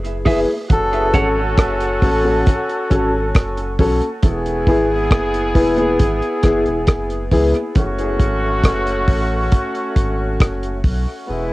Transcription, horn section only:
0.69 3.75 C#4 medium
0.69 3.75 F#4 medium
0.69 3.75 A4 medium
4.23 7.28 B3 medium
4.23 7.28 E4 medium
4.23 7.28 G#4 loud
7.75 10.80 A3 medium
7.75 10.81 C#4 medium
7.75 10.80 F#4 loud
11.27 11.53 G#3 medium
11.27 11.53 B3 medium
11.27 11.53 E4 loud

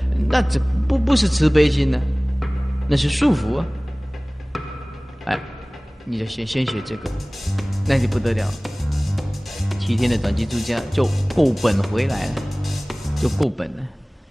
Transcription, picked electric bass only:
0.00 7.04 C2 medium
7.06 7.17 G1 medium
7.47 7.80 G2 medium
7.86 8.47 G1 medium
8.80 8.99 D2 medium
9.07 9.15 G2 medium
9.18 9.29 G1 medium
9.59 9.93 G2 medium
9.98 10.18 G1 medium
10.24 10.35 D2 medium
10.92 11.26 G1 medium
11.31 11.42 G1 loud
11.72 12.05 G2 medium
12.10 12.72 G1 medium
13.04 13.24 D2 medium
13.31 13.40 G2 medium

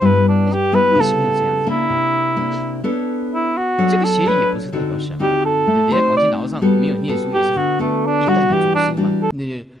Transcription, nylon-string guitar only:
0.01 0.93 G2 medium
0.01 0.48 G3 soft
0.01 0.48 B3 medium
0.01 0.48 E4 medium
0.72 1.62 G3 medium
0.72 1.63 B3 medium
0.72 1.63 E4 medium
0.96 1.87 C#3 medium
1.66 2.33 A#3 medium
1.66 2.33 D4 medium
1.66 2.33 E4 medium
1.90 2.81 C3 medium
2.36 2.82 A#3 soft
2.36 2.82 D4 medium
2.36 2.82 E4 medium
2.84 3.75 B3 medium
2.84 3.47 D4 medium
2.84 3.47 A4 medium
2.84 3.47 C#5 medium
3.78 4.70 F#3 medium
3.78 4.08 D4 medium
3.78 4.08 A4 medium
3.78 4.09 C#5 medium
4.25 4.57 D4 medium
4.25 4.57 A4 soft
4.25 4.57 C#5 medium
4.72 5.64 D3 medium
4.72 5.03 C4 soft
4.72 5.03 D#4 medium
4.72 5.03 F#4 medium
5.19 5.66 C4 soft
5.19 5.66 D#4 soft
5.19 5.67 F#4 medium
5.67 6.59 A3 medium
5.91 6.57 C4 medium
5.91 6.57 D#4 medium
5.91 6.58 F#4 medium
6.61 7.53 G3 medium
6.61 6.91 B3 medium
6.61 6.91 F#4 medium
6.61 6.92 A4 medium
7.08 7.75 B3 soft
7.08 7.75 F#4 medium
7.08 7.75 A4 medium
7.56 8.47 D3 medium
7.79 8.22 B3 medium
7.79 8.22 F#4 medium
7.79 8.22 A4 medium
8.26 8.92 G3 medium
8.26 8.93 D4 medium
8.26 8.93 F#4 medium
8.50 9.31 E3 medium
8.97 9.28 G3 medium
8.97 9.28 D4 medium
8.97 9.29 F#4 medium

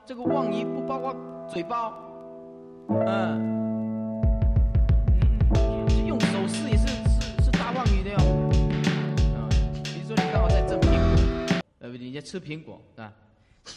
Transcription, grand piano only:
0.25 2.86 E3 medium
0.25 2.87 B3 medium
0.25 2.88 G4 medium
0.30 2.89 E5 medium
2.89 5.49 A2 medium
2.89 5.51 A3 medium
2.89 5.52 C#5 medium
2.94 3.00 D#5 medium
3.01 5.55 E5 medium
5.51 8.13 A2 medium
5.51 8.14 A3 medium
5.51 8.14 G4 medium
5.56 8.15 E5 medium
8.16 10.11 D3 medium
8.16 10.12 A3 medium
8.16 8.27 F4 medium
8.22 10.14 C#5 medium
8.26 10.16 F#4 medium
10.17 10.35 A4 medium
10.17 10.35 F#5 medium
10.35 10.49 E5 medium
10.50 10.68 F#4 medium
10.50 10.68 D5 medium
10.68 11.00 E4 medium
10.68 10.99 C#5 medium
10.82 11.61 E3 medium
10.82 11.61 B3 medium
10.82 11.61 G4 medium
10.87 11.61 E5 medium

